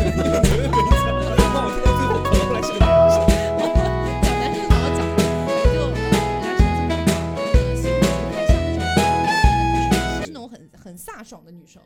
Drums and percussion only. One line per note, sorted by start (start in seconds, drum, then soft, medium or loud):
0.25 snare soft
0.43 kick medium
0.43 snare loud
0.43 hi-hat pedal medium
0.73 snare soft
0.91 kick loud
0.91 snare soft
1.20 snare soft
1.38 kick medium
1.38 snare loud
1.38 hi-hat pedal medium
1.68 snare soft
1.86 kick medium
1.86 snare soft
2.01 snare soft
2.15 snare soft
2.33 kick medium
2.33 snare loud
2.33 hi-hat pedal medium
2.63 snare soft
2.72 snare soft
2.81 kick loud
2.81 snare soft
3.10 snare soft
3.19 snare soft
3.28 kick medium
3.28 snare loud
3.28 hi-hat pedal medium
3.58 snare soft
3.75 kick loud
3.75 snare soft
4.05 snare soft
4.23 kick medium
4.23 snare medium
4.23 hi-hat pedal medium
4.52 snare soft
4.70 kick loud
4.70 snare soft
4.70 crash loud
5.00 snare soft
5.18 snare loud
5.18 hi-hat pedal medium
5.47 snare soft
5.56 snare soft
5.65 kick loud
5.65 snare soft
5.94 snare soft
6.12 snare loud
6.12 hi-hat pedal medium
6.41 snare soft
6.59 kick loud
6.59 snare soft
6.89 snare soft
7.07 snare loud
7.07 hi-hat pedal medium
7.36 snare soft
7.45 snare soft
7.54 kick loud
7.54 snare soft
7.84 snare soft
8.02 snare loud
8.02 hi-hat pedal medium
8.31 snare soft
8.49 kick loud
8.49 snare soft
8.79 snare soft
8.97 snare loud
8.97 hi-hat pedal medium
9.26 snare soft
9.35 snare soft
9.44 kick loud
9.44 snare soft
9.74 snare soft
9.91 snare loud
9.91 hi-hat pedal medium
10.21 snare soft